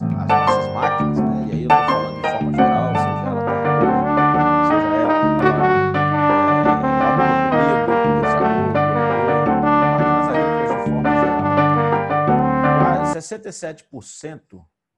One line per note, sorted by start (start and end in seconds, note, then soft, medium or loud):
0.00 0.10 A1 medium
0.00 0.43 C3 medium
0.00 0.44 F#3 medium
0.00 0.44 A3 medium
0.11 0.94 G1 medium
0.29 0.47 A4 medium
0.29 0.47 D5 medium
0.29 0.47 F#5 medium
0.29 0.47 A5 loud
0.47 1.14 D3 medium
0.47 1.15 G3 medium
0.47 1.15 A#3 medium
0.47 0.80 C5 medium
0.47 0.80 C6 loud
0.82 1.00 A#4 medium
0.82 1.00 D5 medium
0.82 1.00 G5 medium
0.82 0.99 A#5 medium
1.00 1.49 D2 loud
1.16 1.40 C3 medium
1.16 1.41 F#3 medium
1.16 1.41 A3 medium
1.52 2.35 D#2 medium
1.70 1.88 A4 medium
1.70 1.87 D5 medium
1.70 1.88 F#5 medium
1.70 1.87 A5 loud
1.88 2.38 D#3 medium
1.88 2.39 G3 medium
1.88 2.39 A#3 medium
1.88 2.21 C5 medium
1.88 2.21 C6 loud
2.24 2.34 A#4 medium
2.24 2.34 D#5 medium
2.24 2.35 G5 medium
2.24 2.34 A#5 loud
2.41 2.73 D2 loud
2.54 3.08 C3 medium
2.54 2.56 F5 medium
2.58 3.09 F#3 medium
2.58 3.09 A3 medium
2.58 2.91 F#4 medium
2.58 2.91 C5 medium
2.58 2.91 D5 medium
2.58 2.91 F#5 medium
2.76 2.92 A1 medium
2.93 3.76 G1 medium
2.93 3.19 A4 medium
2.93 3.19 D5 medium
2.93 3.19 F#5 medium
2.93 3.19 A5 medium
3.24 3.34 C4 medium
3.32 3.83 A#3 loud
3.47 3.61 G3 medium
3.47 3.61 G4 medium
3.47 3.61 A#4 medium
3.65 3.79 D3 medium
3.65 3.79 D4 medium
3.65 3.79 D5 medium
3.81 4.30 D2 loud
3.81 4.11 F#3 medium
3.81 4.11 F#4 medium
3.81 4.11 A4 medium
3.86 4.04 C4 loud
4.03 4.35 D4 loud
4.17 4.31 D3 medium
4.17 4.31 D4 medium
4.17 4.32 D5 medium
4.34 5.17 D#2 medium
4.34 4.63 F#3 medium
4.34 4.74 D4 loud
4.34 4.63 F#4 medium
4.34 4.63 A4 medium
4.70 4.99 D#3 medium
4.70 4.99 D#4 medium
4.70 5.06 D#4 loud
4.70 4.99 D#5 medium
5.04 5.33 G3 medium
5.04 5.39 D#4 loud
5.04 5.34 G4 medium
5.04 5.34 A#4 medium
5.22 5.72 D2 loud
5.40 5.55 D3 medium
5.40 5.55 D4 medium
5.40 5.50 F#4 loud
5.40 5.55 D5 medium
5.58 5.87 F#3 medium
5.58 5.87 F#4 medium
5.58 5.92 F#4 loud
5.58 5.87 A4 medium
5.75 6.58 G1 medium
5.94 6.23 D3 medium
5.94 6.23 D4 loud
5.94 6.23 D5 loud
6.12 6.61 D4 loud
6.29 6.43 G3 medium
6.29 6.44 G4 medium
6.29 6.44 A#4 medium
6.47 6.61 D3 medium
6.47 6.61 D4 medium
6.47 6.61 D5 medium
6.63 7.13 D2 loud
6.63 6.94 F#3 medium
6.63 6.73 D4 medium
6.63 6.94 F#4 medium
6.63 6.94 A4 medium
6.82 7.15 C4 loud
7.00 7.14 D3 medium
7.00 7.15 D4 medium
7.00 7.14 D5 medium
7.16 7.99 D#2 medium
7.16 7.46 F#3 medium
7.16 7.55 C4 loud
7.16 7.47 F#4 medium
7.16 7.46 A4 medium
7.52 7.81 D#3 medium
7.52 7.88 A#3 loud
7.52 7.81 D#4 medium
7.52 7.81 D#5 medium
7.88 8.16 G3 medium
7.88 8.26 A#3 medium
7.88 8.17 G4 medium
7.88 8.17 A#4 medium
8.04 8.54 D2 medium
8.22 8.37 D3 medium
8.22 8.41 A3 loud
8.22 8.37 D4 medium
8.22 8.37 D5 medium
8.40 8.69 F#3 medium
8.40 8.74 A3 medium
8.40 8.69 F#4 medium
8.40 8.69 A4 medium
8.58 9.40 G1 medium
8.74 9.04 D3 medium
8.74 9.04 D4 loud
8.74 9.04 D5 medium
8.94 9.43 A#3 loud
9.10 9.25 G3 medium
9.10 9.25 G4 medium
9.10 9.25 A#4 medium
9.28 9.42 D3 medium
9.28 9.42 D4 medium
9.28 9.43 D5 medium
9.46 9.95 D2 loud
9.46 9.75 F#3 medium
9.46 9.62 C4 medium
9.46 9.75 F#4 medium
9.46 9.75 A4 medium
9.62 9.96 D4 loud
9.82 9.96 D3 medium
9.82 9.96 D4 medium
9.82 9.96 D5 medium
9.98 10.81 D#2 medium
9.98 10.28 F#3 medium
9.98 10.34 D4 loud
9.98 10.28 F#4 medium
9.98 10.28 A4 medium
10.33 10.63 D#3 medium
10.33 10.86 A#3 loud
10.33 10.63 D#4 medium
10.33 10.63 D#5 medium
10.70 10.98 G3 medium
10.70 10.98 G4 medium
10.70 10.99 A#4 medium
10.86 11.36 D2 loud
11.04 11.19 D3 medium
11.04 11.37 D4 loud
11.04 11.19 D4 medium
11.04 11.19 D5 medium
11.22 11.51 F#3 medium
11.22 11.51 F#4 medium
11.22 11.51 A4 medium
11.39 12.22 G1 medium
11.39 11.73 D4 medium
11.57 11.86 D3 medium
11.57 11.86 D4 loud
11.57 11.86 D5 loud
11.76 12.08 A#3 loud
11.92 12.07 G3 medium
11.92 12.07 G4 medium
11.92 12.07 A#4 medium
12.10 12.24 D3 medium
12.10 12.25 D4 medium
12.10 12.25 D5 medium
12.27 12.77 D2 loud
12.27 12.57 F#3 medium
12.27 12.99 C4 loud
12.27 12.57 F#4 medium
12.27 12.57 A4 medium
12.63 12.78 D3 medium
12.63 12.78 D4 medium
12.63 12.78 D5 medium
12.80 13.13 D#2 medium
12.80 13.10 F#3 medium
12.80 13.10 F#4 medium
12.80 13.10 A4 medium
12.98 13.13 D4 loud